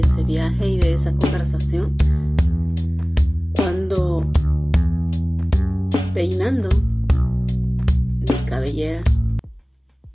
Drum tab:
HH |xxxxxx|xxxxxx|xxxxxx|xxxxxx|
SD |---o--|---o--|---o--|---o--|
BD |o-o--o|o-o--o|o-o--o|o-o--o|